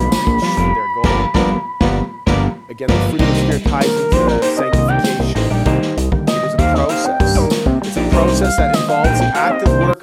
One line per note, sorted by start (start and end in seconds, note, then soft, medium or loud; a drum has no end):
0.00 0.26 D3 medium
0.00 0.26 F3 medium
0.00 0.27 A#3 medium
0.00 0.70 A#3 medium
0.00 0.70 B3 medium
0.00 0.27 D4 medium
0.00 0.70 D4 medium
0.00 0.70 D5 loud
0.00 2.55 B5 loud
0.11 0.18 A#1 soft
0.11 muted clean electric guitar stroke soft
0.11 muted hollow-body jazz guitar stroke medium
0.11 snare loud
0.11 tambourine medium
0.27 0.40 A#1 medium
0.27 muted hollow-body jazz guitar stroke medium
0.27 kick medium
0.42 0.55 F3 medium
0.42 0.55 G3 medium
0.42 0.56 B3 medium
0.42 0.56 F4 medium
0.42 0.56 B4 medium
0.42 snare soft
0.42 open hi-hat medium
0.57 0.73 F1 medium
0.57 0.70 F3 medium
0.57 0.72 G3 medium
0.57 0.71 B3 medium
0.57 0.71 F4 medium
0.57 0.71 A#4 medium
0.57 closed hi-hat medium
1.03 1.25 G1 loud
1.03 1.25 D3 loud
1.03 1.25 F3 medium
1.03 1.25 G3 medium
1.03 1.25 A#3 medium
1.03 1.20 B3 loud
1.03 1.26 B3 medium
1.03 1.26 B3 loud
1.03 1.20 D4 medium
1.03 1.26 F4 loud
1.03 1.20 A#4 loud
1.03 1.26 A#4 loud
1.03 1.20 D5 loud
1.03 kick loud
1.03 snare medium
1.03 crash medium
1.34 1.56 G1 medium
1.34 1.56 D3 loud
1.34 1.56 F3 loud
1.34 1.56 G3 loud
1.34 1.56 A#3 loud
1.34 1.51 B3 loud
1.34 1.56 B3 loud
1.34 1.57 B3 loud
1.34 1.50 D4 loud
1.34 1.56 F4 loud
1.34 1.50 A#4 loud
1.34 1.57 A#4 loud
1.34 1.50 D5 loud
1.34 kick loud
1.34 snare medium
1.80 2.02 G1 loud
1.80 2.02 D3 loud
1.80 2.02 F3 loud
1.80 2.03 G3 loud
1.80 2.02 A#3 loud
1.80 1.97 B3 loud
1.80 2.03 B3 loud
1.80 1.96 D4 medium
1.80 2.02 F4 loud
1.80 1.97 A#4 loud
1.80 2.02 B4 medium
1.80 1.96 D5 loud
1.80 kick loud
1.80 snare loud
2.26 2.48 G1 loud
2.26 2.48 D3 loud
2.26 2.48 F3 medium
2.26 2.49 G3 loud
2.26 2.49 A#3 loud
2.26 2.43 B3 loud
2.26 2.49 B3 loud
2.26 2.49 B3 medium
2.26 2.43 D4 loud
2.26 2.48 F4 loud
2.26 2.48 A#4 loud
2.26 2.43 A#4 loud
2.26 2.43 D5 loud
2.26 kick loud
2.26 snare loud
2.88 3.10 G1 loud
2.88 3.09 D3 loud
2.88 3.10 F3 loud
2.88 3.09 G3 loud
2.88 3.10 A#3 loud
2.88 3.10 B3 loud
2.88 3.05 B3 loud
2.88 3.10 B3 loud
2.88 3.04 D4 medium
2.88 3.10 F4 loud
2.88 3.04 A#4 loud
2.88 3.10 B4 loud
2.88 3.04 D5 medium
2.88 kick loud
2.88 snare loud
2.88 crash medium
3.19 3.58 C2 medium
3.19 3.45 D#3 medium
3.19 3.46 G3 medium
3.19 3.48 A#3 medium
3.19 3.46 A#3 medium
3.19 3.40 C4 loud
3.19 3.46 D4 loud
3.19 3.48 D#4 loud
3.19 3.40 D#4 loud
3.19 3.48 G4 loud
3.19 3.40 A#4 medium
3.19 3.48 C5 loud
3.19 3.40 D#5 loud
3.19 kick medium
3.19 crash medium
3.34 muted clean electric guitar stroke soft
3.34 snare soft
3.34 closed hi-hat soft
3.50 3.63 G3 medium
3.50 closed hi-hat medium
3.65 4.26 D#3 medium
3.65 4.26 G3 medium
3.65 3.78 A#3 medium
3.65 4.27 A#3 medium
3.65 3.73 C4 medium
3.65 muted hollow-body jazz guitar stroke medium
3.65 kick medium
3.65 snare soft
3.73 4.30 D4 medium
3.81 3.94 A#3 medium
3.81 4.13 A#4 medium
3.81 muted hollow-body jazz guitar stroke soft
3.81 snare medium
3.81 closed hi-hat medium
3.81 tambourine medium
3.96 muted clean electric guitar stroke soft
3.96 muted hollow-body jazz guitar stroke soft
3.96 closed hi-hat medium
4.12 4.38 A#1 medium
4.12 4.28 A#3 medium
4.12 4.27 D#4 medium
4.12 4.27 G4 medium
4.12 4.29 C5 medium
4.12 4.26 C5 medium
4.12 kick medium
4.12 closed hi-hat medium
4.27 4.40 C4 medium
4.27 4.41 A#4 medium
4.27 muted hollow-body jazz guitar stroke soft
4.27 snare soft
4.42 4.59 A#3 medium
4.42 4.59 D#4 medium
4.42 4.59 G4 medium
4.42 4.49 C5 medium
4.42 4.59 C5 loud
4.42 muted clean electric guitar stroke soft
4.42 closed hi-hat medium
4.57 4.71 C4 medium
4.57 4.89 D#5 medium
4.73 4.99 C2 loud
4.73 5.25 D#3 medium
4.73 5.26 G3 medium
4.73 4.86 A#3 medium
4.73 5.26 A#3 medium
4.73 4.81 C4 medium
4.73 muted hollow-body jazz guitar stroke soft
4.73 kick loud
4.73 closed hi-hat medium
4.81 5.29 D4 medium
4.88 5.02 A#3 medium
4.88 5.02 D#4 medium
4.88 5.02 G4 medium
4.88 5.01 D5 medium
4.88 5.19 G5 medium
5.04 snare loud
5.04 closed hi-hat medium
5.04 tambourine medium
5.19 5.32 C2 medium
5.19 5.32 A#3 medium
5.19 muted hollow-body jazz guitar stroke soft
5.35 5.48 A1 medium
5.35 5.48 A#3 medium
5.35 5.48 D#4 medium
5.35 5.48 G4 medium
5.35 5.48 C5 medium
5.35 muted clean electric guitar stroke soft
5.35 snare soft
5.35 open hi-hat medium
5.50 5.63 A#1 medium
5.50 5.63 G3 medium
5.50 5.64 A#3 soft
5.50 5.64 D#4 medium
5.50 5.63 G4 medium
5.50 5.63 D5 medium
5.65 5.79 C2 loud
5.65 5.92 D#3 medium
5.65 5.92 G3 medium
5.65 5.94 A#3 loud
5.65 5.92 A#3 medium
5.65 5.94 D#4 loud
5.65 5.93 D#4 loud
5.65 5.95 G4 loud
5.65 5.95 C5 loud
5.65 kick medium
5.65 closed hi-hat medium
5.81 muted clean electric guitar stroke soft
5.81 snare soft
5.97 6.10 C2 medium
5.97 6.10 G3 medium
5.97 closed hi-hat medium
6.12 6.74 D3 medium
6.12 6.73 D#3 medium
6.12 6.73 G3 medium
6.12 6.25 A#3 medium
6.12 6.73 A#3 medium
6.12 muted hollow-body jazz guitar stroke soft
6.12 kick medium
6.27 6.40 A#3 medium
6.27 6.59 D#5 loud
6.27 muted hollow-body jazz guitar stroke soft
6.27 snare loud
6.27 closed hi-hat medium
6.27 tambourine medium
6.43 muted hollow-body jazz guitar stroke medium
6.43 muted clean electric guitar stroke soft
6.58 6.84 D#2 medium
6.58 6.74 A#3 medium
6.58 6.74 D#4 medium
6.58 6.73 G4 medium
6.58 6.73 C5 medium
6.58 6.75 F5 loud
6.58 kick loud
6.58 closed hi-hat medium
6.74 6.86 C4 medium
6.74 6.90 D#5 medium
6.74 muted hollow-body jazz guitar stroke soft
6.74 snare soft
6.89 7.05 A#3 medium
6.89 7.06 D#4 medium
6.89 7.06 G4 medium
6.89 7.06 C5 medium
6.89 7.06 F5 medium
6.89 muted clean electric guitar stroke soft
6.89 closed hi-hat medium
7.05 7.17 C4 medium
7.05 7.38 G5 loud
7.20 7.46 G2 loud
7.20 7.72 D#3 medium
7.20 7.72 G3 medium
7.20 7.32 A#3 medium
7.20 7.72 A#3 medium
7.20 7.27 C#4 medium
7.20 muted hollow-body jazz guitar stroke soft
7.20 kick loud
7.20 closed hi-hat medium
7.28 7.76 D4 medium
7.35 7.49 A#3 soft
7.35 7.48 D#4 medium
7.35 7.48 G4 medium
7.35 7.67 A#4 medium
7.35 7.48 D5 medium
7.35 kick medium
7.50 muted clean electric guitar stroke soft
7.50 muted hollow-body jazz guitar stroke soft
7.50 snare loud
7.50 closed hi-hat medium
7.50 tambourine medium
7.66 7.79 C3 medium
7.66 7.79 A#3 medium
7.66 muted hollow-body jazz guitar stroke soft
7.66 kick medium
7.82 7.94 G3 medium
7.82 snare soft
7.82 open hi-hat medium
7.96 8.09 A#1 medium
7.96 8.10 A#3 medium
7.96 8.11 D#4 medium
7.96 8.12 G4 medium
7.96 8.13 D5 medium
8.11 8.50 C2 loud
8.11 8.38 D#3 medium
8.11 8.38 G3 medium
8.11 8.40 A#3 loud
8.11 8.38 A#3 medium
8.11 8.32 C4 medium
8.11 8.39 D4 medium
8.11 8.32 D#4 medium
8.11 8.41 D#4 loud
8.11 8.41 G4 medium
8.11 8.32 A#4 medium
8.11 8.41 C5 medium
8.11 8.41 C5 loud
8.11 8.32 D#5 loud
8.11 kick loud
8.11 closed hi-hat medium
8.28 muted clean electric guitar stroke soft
8.28 snare soft
8.28 closed hi-hat soft
8.42 8.56 G3 medium
8.42 8.75 F5 loud
8.42 closed hi-hat medium
8.58 9.19 D#3 medium
8.58 9.19 G3 medium
8.58 8.71 A#3 medium
8.58 9.19 A#3 medium
8.58 9.19 D4 medium
8.58 muted hollow-body jazz guitar stroke soft
8.58 kick medium
8.73 8.86 A#3 medium
8.73 8.88 D#5 loud
8.73 muted hollow-body jazz guitar stroke soft
8.73 snare loud
8.73 closed hi-hat medium
8.73 tambourine medium
8.89 9.05 F5 medium
8.89 muted clean electric guitar stroke soft
8.89 muted hollow-body jazz guitar stroke soft
8.89 closed hi-hat medium
9.03 9.30 A#1 medium
9.03 9.24 A#3 medium
9.03 9.19 D#4 medium
9.03 9.19 G4 medium
9.03 9.18 C5 medium
9.03 9.35 G5 loud
9.03 kick medium
9.03 closed hi-hat medium
9.19 9.32 C4 medium
9.19 muted hollow-body jazz guitar stroke soft
9.19 snare soft
9.34 9.55 A#3 medium
9.34 9.55 D#4 medium
9.34 9.55 G4 medium
9.34 9.56 C5 medium
9.34 9.52 F5 medium
9.34 muted clean electric guitar stroke soft
9.34 closed hi-hat medium
9.50 9.63 C4 medium
9.50 9.66 D#5 medium
9.65 9.91 C2 medium
9.65 9.94 D#3 medium
9.65 9.94 G3 medium
9.65 9.78 A#3 medium
9.65 9.94 A#3 medium
9.65 9.73 C4 medium
9.65 9.94 C5 medium
9.65 muted hollow-body jazz guitar stroke soft
9.65 kick loud
9.65 closed hi-hat medium
9.73 9.94 D4 medium
9.81 9.94 A#3 medium
9.81 9.94 D#4 medium
9.81 9.94 G4 medium
9.81 9.94 D5 medium